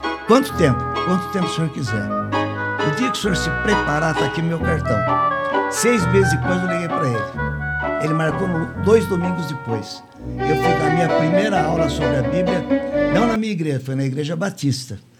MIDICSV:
0, 0, Header, 1, 10, 480
1, 0, Start_track
1, 0, Tempo, 459067
1, 514, Time_signature, 3, 2, 24, 8
1, 8194, Tempo, 462963
1, 13917, End_track
2, 0, Start_track
2, 0, Title_t, "Violin section"
2, 0, Program_c, 0, 48
2, 38, Note_on_c, 0, 85, 42
2, 122, Note_off_c, 0, 85, 0
2, 996, Note_on_c, 0, 85, 48
2, 1079, Note_off_c, 0, 85, 0
2, 1476, Note_on_c, 0, 85, 40
2, 1560, Note_off_c, 0, 85, 0
2, 2432, Note_on_c, 0, 83, 53
2, 2515, Note_off_c, 0, 83, 0
2, 2919, Note_on_c, 0, 83, 47
2, 3003, Note_off_c, 0, 83, 0
2, 3884, Note_on_c, 0, 83, 61
2, 3967, Note_off_c, 0, 83, 0
2, 4354, Note_on_c, 0, 83, 57
2, 4438, Note_off_c, 0, 83, 0
2, 5319, Note_on_c, 0, 83, 62
2, 5673, Note_off_c, 0, 83, 0
2, 5789, Note_on_c, 0, 83, 64
2, 6147, Note_off_c, 0, 83, 0
2, 6757, Note_on_c, 0, 85, 61
2, 7112, Note_off_c, 0, 85, 0
2, 7230, Note_on_c, 0, 85, 52
2, 7588, Note_off_c, 0, 85, 0
2, 8194, Note_on_c, 0, 83, 53
2, 8551, Note_off_c, 0, 83, 0
2, 8673, Note_on_c, 0, 83, 40
2, 9035, Note_off_c, 0, 83, 0
2, 9653, Note_on_c, 0, 82, 43
2, 10011, Note_off_c, 0, 82, 0
2, 10137, Note_on_c, 0, 82, 40
2, 10496, Note_off_c, 0, 82, 0
2, 11094, Note_on_c, 0, 78, 49
2, 11177, Note_off_c, 0, 78, 0
2, 11572, Note_on_c, 0, 78, 42
2, 11655, Note_off_c, 0, 78, 0
2, 12521, Note_on_c, 0, 78, 47
2, 12604, Note_off_c, 0, 78, 0
2, 12988, Note_on_c, 0, 78, 46
2, 13071, Note_off_c, 0, 78, 0
2, 13917, End_track
3, 0, Start_track
3, 0, Title_t, "Clarinet"
3, 0, Program_c, 1, 71
3, 10848, Note_on_c, 1, 79, 67
3, 11334, Note_on_c, 1, 78, 57
3, 11349, Note_off_c, 1, 79, 0
3, 11559, Note_off_c, 1, 78, 0
3, 11565, Note_on_c, 1, 76, 62
3, 11674, Note_off_c, 1, 76, 0
3, 11802, Note_on_c, 1, 74, 60
3, 11911, Note_off_c, 1, 74, 0
3, 12045, Note_on_c, 1, 78, 64
3, 12153, Note_off_c, 1, 78, 0
3, 12279, Note_on_c, 1, 76, 62
3, 12388, Note_off_c, 1, 76, 0
3, 12516, Note_on_c, 1, 74, 57
3, 12626, Note_off_c, 1, 74, 0
3, 12759, Note_on_c, 1, 73, 61
3, 12867, Note_off_c, 1, 73, 0
3, 12994, Note_on_c, 1, 71, 56
3, 13103, Note_off_c, 1, 71, 0
3, 13235, Note_on_c, 1, 73, 68
3, 13343, Note_off_c, 1, 73, 0
3, 13463, Note_on_c, 1, 74, 65
3, 13573, Note_off_c, 1, 74, 0
3, 13705, Note_on_c, 1, 76, 78
3, 13917, Note_off_c, 1, 76, 0
3, 13917, End_track
4, 0, Start_track
4, 0, Title_t, "Flute"
4, 0, Program_c, 2, 73
4, 10861, Note_on_c, 2, 79, 61
4, 11303, Note_off_c, 2, 79, 0
4, 11326, Note_on_c, 2, 78, 54
4, 11388, Note_off_c, 2, 78, 0
4, 11567, Note_on_c, 2, 76, 67
4, 11629, Note_off_c, 2, 76, 0
4, 11807, Note_on_c, 2, 74, 58
4, 11869, Note_off_c, 2, 74, 0
4, 12046, Note_on_c, 2, 78, 64
4, 12109, Note_off_c, 2, 78, 0
4, 12277, Note_on_c, 2, 76, 62
4, 12339, Note_off_c, 2, 76, 0
4, 12509, Note_on_c, 2, 74, 66
4, 12571, Note_off_c, 2, 74, 0
4, 12766, Note_on_c, 2, 73, 67
4, 12986, Note_off_c, 2, 73, 0
4, 12992, Note_on_c, 2, 71, 65
4, 13054, Note_off_c, 2, 71, 0
4, 13230, Note_on_c, 2, 73, 61
4, 13466, Note_on_c, 2, 74, 66
4, 13481, Note_off_c, 2, 73, 0
4, 13704, Note_off_c, 2, 74, 0
4, 13710, Note_on_c, 2, 76, 70
4, 13917, Note_off_c, 2, 76, 0
4, 13917, End_track
5, 0, Start_track
5, 0, Title_t, "Oboe"
5, 0, Program_c, 3, 68
5, 38, Note_on_c, 3, 71, 67
5, 145, Note_off_c, 3, 71, 0
5, 269, Note_on_c, 3, 69, 58
5, 503, Note_off_c, 3, 69, 0
5, 510, Note_on_c, 3, 68, 68
5, 1690, Note_off_c, 3, 68, 0
5, 1952, Note_on_c, 3, 66, 78
5, 2061, Note_off_c, 3, 66, 0
5, 2194, Note_on_c, 3, 75, 82
5, 2303, Note_off_c, 3, 75, 0
5, 2430, Note_on_c, 3, 73, 90
5, 2539, Note_off_c, 3, 73, 0
5, 2678, Note_on_c, 3, 71, 84
5, 2907, Note_off_c, 3, 71, 0
5, 2913, Note_on_c, 3, 69, 78
5, 3146, Note_off_c, 3, 69, 0
5, 3152, Note_on_c, 3, 68, 81
5, 3261, Note_off_c, 3, 68, 0
5, 3384, Note_on_c, 3, 66, 90
5, 4563, Note_off_c, 3, 66, 0
5, 4837, Note_on_c, 3, 67, 93
5, 4944, Note_off_c, 3, 67, 0
5, 5073, Note_on_c, 3, 76, 92
5, 5307, Note_off_c, 3, 76, 0
5, 5318, Note_on_c, 3, 74, 98
5, 5542, Note_off_c, 3, 74, 0
5, 5548, Note_on_c, 3, 73, 97
5, 5781, Note_off_c, 3, 73, 0
5, 5788, Note_on_c, 3, 71, 93
5, 6017, Note_off_c, 3, 71, 0
5, 6024, Note_on_c, 3, 69, 82
5, 6263, Note_on_c, 3, 70, 86
5, 6279, Note_off_c, 3, 69, 0
5, 6500, Note_off_c, 3, 70, 0
5, 6507, Note_on_c, 3, 79, 92
5, 6615, Note_off_c, 3, 79, 0
5, 6749, Note_on_c, 3, 78, 72
5, 6979, Note_off_c, 3, 78, 0
5, 6985, Note_on_c, 3, 76, 82
5, 7095, Note_off_c, 3, 76, 0
5, 7227, Note_on_c, 3, 74, 83
5, 7336, Note_off_c, 3, 74, 0
5, 7465, Note_on_c, 3, 73, 78
5, 7575, Note_off_c, 3, 73, 0
5, 7708, Note_on_c, 3, 71, 80
5, 7817, Note_off_c, 3, 71, 0
5, 7949, Note_on_c, 3, 78, 74
5, 8187, Note_off_c, 3, 78, 0
5, 8192, Note_on_c, 3, 76, 82
5, 8428, Note_off_c, 3, 76, 0
5, 8435, Note_on_c, 3, 74, 64
5, 8543, Note_off_c, 3, 74, 0
5, 8677, Note_on_c, 3, 73, 64
5, 8913, Note_off_c, 3, 73, 0
5, 8925, Note_on_c, 3, 71, 54
5, 9032, Note_off_c, 3, 71, 0
5, 9162, Note_on_c, 3, 70, 61
5, 10114, Note_off_c, 3, 70, 0
5, 13917, End_track
6, 0, Start_track
6, 0, Title_t, "Violin section"
6, 0, Program_c, 4, 48
6, 37, Note_on_c, 4, 68, 46
6, 120, Note_off_c, 4, 68, 0
6, 998, Note_on_c, 4, 68, 42
6, 1081, Note_off_c, 4, 68, 0
6, 1478, Note_on_c, 4, 68, 45
6, 1561, Note_off_c, 4, 68, 0
6, 2441, Note_on_c, 4, 68, 56
6, 2524, Note_off_c, 4, 68, 0
6, 2921, Note_on_c, 4, 68, 49
6, 3005, Note_off_c, 4, 68, 0
6, 3878, Note_on_c, 4, 68, 54
6, 3962, Note_off_c, 4, 68, 0
6, 4360, Note_on_c, 4, 68, 64
6, 4443, Note_off_c, 4, 68, 0
6, 5317, Note_on_c, 4, 67, 72
6, 5672, Note_off_c, 4, 67, 0
6, 5797, Note_on_c, 4, 67, 64
6, 6151, Note_off_c, 4, 67, 0
6, 6754, Note_on_c, 4, 66, 59
6, 7110, Note_off_c, 4, 66, 0
6, 7234, Note_on_c, 4, 66, 59
6, 7591, Note_off_c, 4, 66, 0
6, 8197, Note_on_c, 4, 66, 54
6, 8553, Note_off_c, 4, 66, 0
6, 8677, Note_on_c, 4, 67, 51
6, 9037, Note_off_c, 4, 67, 0
6, 9644, Note_on_c, 4, 66, 43
6, 10007, Note_off_c, 4, 66, 0
6, 10136, Note_on_c, 4, 66, 42
6, 10496, Note_off_c, 4, 66, 0
6, 11097, Note_on_c, 4, 74, 44
6, 11180, Note_off_c, 4, 74, 0
6, 11566, Note_on_c, 4, 74, 47
6, 11649, Note_off_c, 4, 74, 0
6, 12524, Note_on_c, 4, 74, 51
6, 12607, Note_off_c, 4, 74, 0
6, 12998, Note_on_c, 4, 74, 47
6, 13081, Note_off_c, 4, 74, 0
6, 13917, End_track
7, 0, Start_track
7, 0, Title_t, "Viola section"
7, 0, Program_c, 5, 48
7, 38, Note_on_c, 5, 64, 37
7, 122, Note_off_c, 5, 64, 0
7, 995, Note_on_c, 5, 64, 39
7, 1079, Note_off_c, 5, 64, 0
7, 1479, Note_on_c, 5, 64, 44
7, 1563, Note_off_c, 5, 64, 0
7, 2434, Note_on_c, 5, 63, 50
7, 2517, Note_off_c, 5, 63, 0
7, 2909, Note_on_c, 5, 63, 48
7, 2993, Note_off_c, 5, 63, 0
7, 3869, Note_on_c, 5, 63, 55
7, 3953, Note_off_c, 5, 63, 0
7, 4353, Note_on_c, 5, 63, 53
7, 4436, Note_off_c, 5, 63, 0
7, 5314, Note_on_c, 5, 62, 66
7, 5670, Note_off_c, 5, 62, 0
7, 5799, Note_on_c, 5, 62, 61
7, 6152, Note_off_c, 5, 62, 0
7, 6748, Note_on_c, 5, 61, 60
7, 7107, Note_off_c, 5, 61, 0
7, 7229, Note_on_c, 5, 61, 59
7, 7588, Note_off_c, 5, 61, 0
7, 8187, Note_on_c, 5, 62, 51
7, 8547, Note_off_c, 5, 62, 0
7, 8676, Note_on_c, 5, 61, 47
7, 9036, Note_off_c, 5, 61, 0
7, 9650, Note_on_c, 5, 61, 41
7, 10010, Note_off_c, 5, 61, 0
7, 10130, Note_on_c, 5, 61, 40
7, 10493, Note_off_c, 5, 61, 0
7, 11087, Note_on_c, 5, 71, 46
7, 11170, Note_off_c, 5, 71, 0
7, 11568, Note_on_c, 5, 71, 44
7, 11651, Note_off_c, 5, 71, 0
7, 12527, Note_on_c, 5, 71, 46
7, 12610, Note_off_c, 5, 71, 0
7, 13002, Note_on_c, 5, 71, 46
7, 13085, Note_off_c, 5, 71, 0
7, 13917, End_track
8, 0, Start_track
8, 0, Title_t, "Cello section"
8, 0, Program_c, 6, 48
8, 514, Note_on_c, 6, 40, 54
8, 915, Note_off_c, 6, 40, 0
8, 1955, Note_on_c, 6, 44, 57
8, 2356, Note_off_c, 6, 44, 0
8, 3394, Note_on_c, 6, 47, 69
8, 3793, Note_off_c, 6, 47, 0
8, 4832, Note_on_c, 6, 40, 78
8, 5211, Note_off_c, 6, 40, 0
8, 6271, Note_on_c, 6, 40, 75
8, 6650, Note_off_c, 6, 40, 0
8, 7710, Note_on_c, 6, 38, 62
8, 8091, Note_off_c, 6, 38, 0
8, 8675, Note_on_c, 6, 40, 55
8, 9058, Note_off_c, 6, 40, 0
8, 9156, Note_on_c, 6, 42, 51
8, 9543, Note_off_c, 6, 42, 0
8, 10850, Note_on_c, 6, 67, 86
8, 11297, Note_off_c, 6, 67, 0
8, 11327, Note_on_c, 6, 66, 70
8, 11569, Note_off_c, 6, 66, 0
8, 11570, Note_on_c, 6, 64, 79
8, 11805, Note_off_c, 6, 64, 0
8, 11805, Note_on_c, 6, 62, 71
8, 11888, Note_off_c, 6, 62, 0
8, 12045, Note_on_c, 6, 66, 78
8, 12128, Note_off_c, 6, 66, 0
8, 12283, Note_on_c, 6, 64, 71
8, 12366, Note_off_c, 6, 64, 0
8, 12526, Note_on_c, 6, 62, 68
8, 12609, Note_off_c, 6, 62, 0
8, 12762, Note_on_c, 6, 61, 71
8, 12845, Note_off_c, 6, 61, 0
8, 12993, Note_on_c, 6, 59, 75
8, 13076, Note_off_c, 6, 59, 0
8, 13231, Note_on_c, 6, 61, 81
8, 13314, Note_off_c, 6, 61, 0
8, 13472, Note_on_c, 6, 62, 79
8, 13708, Note_off_c, 6, 62, 0
8, 13710, Note_on_c, 6, 64, 82
8, 13917, Note_off_c, 6, 64, 0
8, 13917, End_track
9, 0, Start_track
9, 0, Title_t, "French horn section"
9, 0, Program_c, 7, 60
9, 10606, Note_on_c, 7, 59, 54
9, 10611, Note_on_c, 7, 62, 53
9, 13430, Note_off_c, 7, 59, 0
9, 13432, Note_off_c, 7, 62, 0
9, 13471, Note_on_c, 7, 59, 59
9, 13473, Note_on_c, 7, 62, 61
9, 13917, Note_off_c, 7, 59, 0
9, 13917, Note_off_c, 7, 62, 0
9, 13917, End_track
10, 0, Start_track
10, 0, Title_t, "Double bass section"
10, 0, Program_c, 8, 48
10, 514, Note_on_c, 8, 28, 57
10, 915, Note_off_c, 8, 28, 0
10, 1957, Note_on_c, 8, 32, 66
10, 2357, Note_off_c, 8, 32, 0
10, 3390, Note_on_c, 8, 35, 76
10, 3791, Note_off_c, 8, 35, 0
10, 4834, Note_on_c, 8, 28, 79
10, 5212, Note_off_c, 8, 28, 0
10, 6267, Note_on_c, 8, 28, 76
10, 6648, Note_off_c, 8, 28, 0
10, 7715, Note_on_c, 8, 38, 66
10, 8094, Note_off_c, 8, 38, 0
10, 8674, Note_on_c, 8, 28, 58
10, 9058, Note_off_c, 8, 28, 0
10, 9162, Note_on_c, 8, 30, 51
10, 9546, Note_off_c, 8, 30, 0
10, 10620, Note_on_c, 8, 35, 61
10, 11017, Note_off_c, 8, 35, 0
10, 12051, Note_on_c, 8, 38, 63
10, 12448, Note_off_c, 8, 38, 0
10, 13480, Note_on_c, 8, 31, 62
10, 13875, Note_off_c, 8, 31, 0
10, 13917, End_track
0, 0, End_of_file